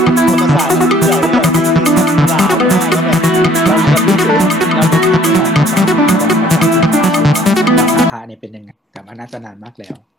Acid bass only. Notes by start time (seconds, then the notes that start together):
0.06 E3
0.28 F#3
0.49 D3
0.70 F#4
0.80 F#4
1.02 E3
1.23 E4
1.33 B3
1.44 E3
1.54 E3
1.75 E3
1.97 F#3
2.18 D3
2.39 G3
2.49 F#4
2.71 F#3
2.92 F#4
3.13 E3
3.23 E3
3.45 E3
3.66 F#3
3.87 D3
4.08 G3
4.18 F#4
4.40 F#3
4.61 F#4
4.82 E3
4.92 E3
5.14 E3
5.35 F#3
5.56 D3
5.77 G3
5.87 F#4
6.09 F#3
6.30 F#4
6.51 E3
6.61 E3
6.83 E3
7.04 F#3
7.25 D3
7.46 G3
7.56 F#4
7.78 B3
7.99 B3